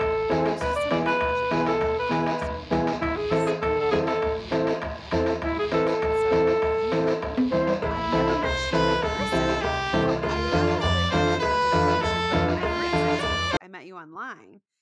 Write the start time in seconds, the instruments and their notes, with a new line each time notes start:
Already playing: alto saxophone A4
0.00 upright bass A1, bombo low, bombo rim, high conga, high timbale, long guiro
0.30 upright bass E2, transistor combo organ C4 E4 G#4, bombo rim, high conga, high timbale, short guiro
0.45 bombo rim, high timbale, short guiro
0.60 upright bass E1, alto saxophone B4, bombo low, bombo rim, high conga, high timbale, long guiro
0.76 alto saxophone D5
0.90 transistor combo organ B3 E4 G#4, alto saxophone D5, bombo rim, high conga, high timbale, short guiro
1.06 alto saxophone B4, bombo rim, high timbale, short guiro
1.21 upright bass E1, bombo low, bombo rim, high conga, high timbale, long guiro
1.51 upright bass B1, transistor combo organ B3 E4 G#4, bombo rim, high conga, high timbale, short guiro
1.66 alto saxophone A4, bombo rim, high timbale, short guiro
1.81 upright bass E1, bombo low, bombo rim, high conga, high timbale, long guiro
1.99 alto saxophone B4
2.09 transistor combo organ B3 E4 G#4, bombo rim, high conga, high timbale, short guiro
2.26 bombo rim, high timbale, short guiro
2.41 upright bass E1, bombo low, bombo rim, high conga, high timbale, long guiro
2.70 upright bass B1, transistor combo organ B3 E4 G#4, bombo low, bombo rim, high conga, high timbale, low timbale, short guiro
2.87 bombo rim, high timbale, short guiro
3.01 upright bass A1, alto saxophone E4, bombo low, bombo rim, high conga, high timbale, long guiro
3.16 alto saxophone G#4
3.31 transistor combo organ C4 E4 A4, alto saxophone A4, bombo rim, high conga, high timbale, short guiro
3.46 alto saxophone G#4, bombo rim, high timbale, short guiro
3.61 upright bass A1, alto saxophone A4, bombo low, bombo rim, high conga, high timbale, long guiro
3.81 alto saxophone A4
3.91 upright bass E2, transistor combo organ C4 E4 A4, alto saxophone G#4, bombo rim, high conga, high timbale, low timbale, short guiro
4.06 alto saxophone A4, bombo rim, high timbale, short guiro
4.22 upright bass A1, bombo low, bombo rim, high timbale, long guiro
4.51 transistor combo organ C4 E4 A4, bombo rim, high conga, high timbale, short guiro
4.67 bombo rim, high timbale, short guiro
4.82 upright bass A1, bombo low, bombo rim, high conga, high timbale, long guiro
5.11 upright bass E2, transistor combo organ C4 E4 A4, bombo rim, high conga, high timbale, short guiro
5.26 bombo rim, high timbale, short guiro
5.42 upright bass A1, alto saxophone E4, bombo low, bombo rim, high conga, high timbale, long guiro
5.59 alto saxophone G#4
5.72 transistor combo organ C4 E4 B4, alto saxophone A4, bombo rim, high conga, high timbale, short guiro
5.87 alto saxophone A4, bombo rim, high timbale, short guiro
6.02 upright bass A1, bombo low, bombo rim, high conga, high timbale, long guiro
6.31 upright bass E2, transistor combo organ C4 E4 A4, bombo low, bombo rim, high conga, high timbale, short guiro
6.47 bombo rim, high timbale, short guiro
6.62 upright bass A1, bombo low, bombo rim, high conga, high timbale, long guiro
6.92 transistor combo organ C4 E4 A4, bombo rim, high conga, high timbale, short guiro
7.07 bombo rim, high timbale, short guiro
7.22 upright bass A1, bombo low, bombo rim, high conga, high timbale, long guiro
7.38 high timbale
7.51 upright bass E2, transistor combo organ C4 E4 C5, bombo low, bombo rim, high conga, low timbale, short guiro
7.67 bombo rim, low timbale, short guiro
7.82 upright bass A1, trumpet E4, bombo low, bombo rim, cowbell, high conga, long guiro
8.12 upright bass C2, transistor combo organ C4 E4 A4, bombo rim, high conga, short guiro
8.27 bombo rim, short guiro
8.43 upright bass C2, trumpet C5, bombo low, bombo rim, cowbell, high conga, long guiro
8.72 upright bass C2, transistor combo organ C4 E4 A4, trumpet B4, bombo rim, high conga, short guiro
8.88 bombo rim, short guiro
9.03 upright bass A1, trumpet A4, bombo low, bombo rim, cowbell, high conga, long guiro
9.19 low conga
9.32 upright bass C2, transistor combo organ C4 E4 G4, bombo rim, high conga, short guiro
9.47 bombo rim, short guiro
9.61 upright bass C2, trumpet G4, bombo low, bombo rim, cowbell, high conga, long guiro
9.93 upright bass C2, transistor combo organ C4 E4 A4, bombo rim, high conga, low conga, short guiro
10.08 bombo rim, short guiro
10.21 upright bass D2, trumpet F4, bombo low, bombo rim, cowbell, high conga, long guiro
10.52 upright bass F2, transistor combo organ D4 F4 A4, bombo rim, high conga, short guiro
10.67 bombo rim, short guiro
10.80 upright bass F2, trumpet D5, bombo low, bombo rim, cowbell, long guiro
11.11 upright bass F2, transistor combo organ D4 F4 A4, trumpet C5, bombo rim, high conga, low timbale, short guiro
11.27 bombo rim, short guiro
11.40 upright bass D2, trumpet B4, bombo low, bombo rim, cowbell, long guiro
11.72 upright bass F2, transistor combo organ D4 F4 A4, bombo rim, high conga, short guiro
11.88 bombo rim, short guiro
12.01 upright bass F2, trumpet A4, bombo low, bombo rim, cowbell, long guiro
12.32 upright bass F2, transistor combo organ D4 F4 B4, bombo low, bombo rim, high conga, low conga, low timbale, short guiro
12.48 bombo rim, short guiro
12.60 upright bass D2, trumpet F4, bombo low, bombo rim, cowbell, high conga, long guiro
12.93 upright bass F2, transistor combo organ D4 F4 A4, bombo rim, high conga, short guiro
13.08 bombo rim, short guiro
13.20 upright bass F2, trumpet D5, bombo low, bombo rim, cowbell, high conga, long guiro
13.51 upright bass F2, transistor combo organ D4 F4 A4, trumpet C5, bombo low, bombo rim, high conga, short guiro